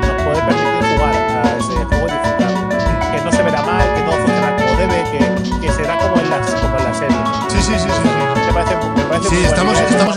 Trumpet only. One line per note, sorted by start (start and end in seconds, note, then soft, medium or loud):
0.00 0.35 F#4 loud
0.35 0.53 E4 medium
0.51 0.82 G#4 medium
0.82 0.96 A4 loud
0.98 1.56 A4 loud
2.10 2.38 E4 medium
2.40 2.69 F#4 medium
2.73 3.36 E4 medium
3.34 3.67 D4 medium
3.65 4.11 G#4 loud
4.12 4.26 F#4 medium
4.28 4.57 G#4 medium
4.60 4.74 A4 loud
4.76 5.34 A4 medium
5.88 6.20 E4 medium
6.19 6.52 F#4 medium
6.50 7.15 E4 loud
7.13 7.44 C#4 medium
7.43 7.89 F#4 medium
7.91 7.98 E4 medium
8.05 8.34 G#4 medium
8.35 8.50 A4 loud
8.51 9.10 A4 medium
9.60 9.95 F#4 loud
9.94 10.07 G#4 loud